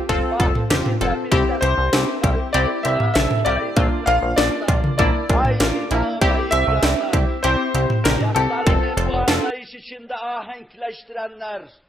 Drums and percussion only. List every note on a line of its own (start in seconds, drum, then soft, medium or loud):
0.09 kick medium
0.09 closed hi-hat medium
0.40 kick medium
0.40 closed hi-hat medium
0.55 mid tom medium
0.70 snare loud
0.70 closed hi-hat medium
0.70 mid tom medium
0.86 mid tom medium
1.01 closed hi-hat medium
1.32 kick loud
1.32 closed hi-hat medium
1.63 closed hi-hat medium
1.93 snare loud
1.93 closed hi-hat medium
2.24 kick medium
2.24 closed hi-hat medium
2.54 closed hi-hat medium
2.85 closed hi-hat medium
3.00 mid tom medium
3.15 snare loud
3.15 closed hi-hat medium
3.15 mid tom medium
3.31 mid tom medium
3.46 closed hi-hat medium
3.76 kick loud
3.76 closed hi-hat medium
4.07 closed hi-hat medium
4.38 snare loud
4.38 closed hi-hat medium
4.68 kick medium
4.68 closed hi-hat medium
4.84 mid tom medium
4.99 kick medium
4.99 closed hi-hat medium
5.29 kick medium
5.29 closed hi-hat medium
5.45 mid tom medium
5.60 snare loud
5.60 closed hi-hat medium
5.91 closed hi-hat medium
6.21 kick loud
6.21 closed hi-hat medium
6.52 closed hi-hat medium
6.83 snare loud
6.83 closed hi-hat medium
7.13 kick medium
7.13 closed hi-hat medium
7.44 closed hi-hat medium
7.75 closed hi-hat medium
7.90 mid tom medium
8.05 snare loud
8.05 closed hi-hat medium
8.05 mid tom medium
8.21 mid tom medium
8.36 closed hi-hat medium
8.67 kick loud
8.67 closed hi-hat medium
8.98 closed hi-hat medium
9.28 snare loud
9.28 closed hi-hat medium